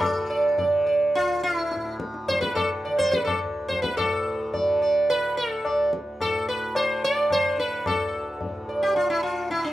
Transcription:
Already playing: D2 A2 D3
0.00 D3 A4, tabla na, tabla ge
0.30 D5
0.58 D3 D5, tabla tin, tabla ge
0.86 D5
1.14 D2 F4, tabla tin
1.43 E4
1.71 A2, tabla te
1.85 tabla te
2.00 tabla ke
2.14 tabla te
2.28 D3 C5, tabla tin, tabla ge
2.41 B4, tabla ke
2.55 A4, tabla na, tabla ge
2.85 D3 D5
2.98 C5, tabla tin, tabla ge
3.11 B4, tabla ke
3.25 A4, tabla na, tabla ge
3.44 D2
3.68 C5, tabla tin, tabla ge
3.82 B4, tabla ke
3.97 A2 A4, tabla na, tabla ge
4.53 D3 D5, tabla tin, tabla ge
4.82 D5
5.09 D3 B4, tabla tin
5.37 A4
5.65 D2 D5, tabla na
5.93 tabla ke
6.21 A2 A4, tabla na, tabla ge
6.48 B4
6.75 D3 C5, tabla na
7.04 D5
7.30 D3 C5, tabla na, tabla ge
7.58 B4, tabla te
7.86 D2 A4, tabla na, tabla ge
8.41 A2, tabla tin, tabla ge
8.69 D5
8.83 G4
8.95 D3 F4, tabla tin
9.10 E4
9.23 F4
9.50 D3 E4, tabla te
9.64 D4, tabla te

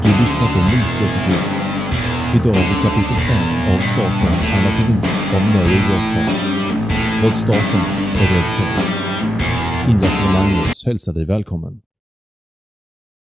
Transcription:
0.04 D2 D3, snare, open hi-hat
0.66 E1 E2, kick, open hi-hat
1.10 snare
1.29 G1 G2, snare, open hi-hat
1.91 E1 E2, kick, open hi-hat
2.34 E1 E2
2.54 D2 D3, snare, open hi-hat
3.17 E1 E2, kick, open hi-hat
3.78 G1 G2, high tom
4.21 mid tom
4.31 snare
4.41 A1 A2, kick, open hi-hat
4.81 A1 A2
5.03 G1 G2, snare, open hi-hat
5.65 A1 A2, kick, open hi-hat
6.27 G2 G3, snare, open hi-hat
6.69 A1 A2
6.89 A1 A2, kick, open hi-hat
7.31 A1 A2
7.51 G1 G2, snare, open hi-hat
8.15 A1 A2, kick, open hi-hat
8.76 G2 G3, snare, open hi-hat
9.19 A1 A2
9.39 E1 E2, kick, open hi-hat
9.83 E1 E2
10.03 D2 D3, snare, open hi-hat
10.65 E1 E2, kick, open hi-hat

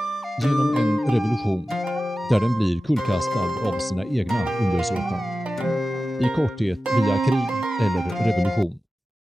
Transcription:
Already playing: G3 D5 D6
0.23 F5
0.41 D3 D5 D6
0.73 C5 C6
0.98 A#5
1.03 G5
1.09 G4
1.68 F3 F4 F5
1.84 G4 G5
2.17 A#5
2.33 C5 C6
2.96 C3 C5 C6
3.05 C5
3.12 C5
3.20 C5
3.27 G3 C5
3.33 C5
3.42 C5
3.49 C5
3.57 C5
3.64 C4 C5
3.72 C5
3.79 C5
4.29 A#2 A#3 A#4 A#5
4.45 G4 G5
4.78 F4 F5
4.95 G3 G4 G5
5.12 F3 F5
5.45 D4 D5
5.58 C3 C4
5.63 C5
5.98 A#3
6.23 A#4
6.86 C4 C5 C6
7.01 A#5
7.32 G4 G5
7.48 C4 C5 C6
7.63 A#4 A#5
7.97 G5
8.09 F3 F4
8.14 F5
8.45 F4 F5

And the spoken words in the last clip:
genom en revolution där den blir kullkastad av sina egna undersåtar. I korthet via krig eller revolution.